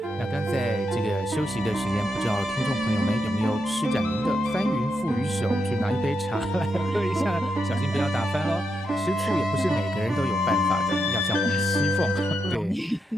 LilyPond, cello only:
\new Staff \with { instrumentName = "Cello" } { \clef bass \time 6/8 \key g \major \tempo 4. = 48 g,4. c,4. | d,4. d,4. | g,4. g,4. | g,4. g,4. |
fis,4. g,4. | }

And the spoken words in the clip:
那刚在这个休息的时间，不知道听众朋友们有没有施展您的翻云覆雨手，去拿一杯茶来喝一下？小心不要打翻喽！吃醋也不是每个人都有办法的，要像王熙凤。对，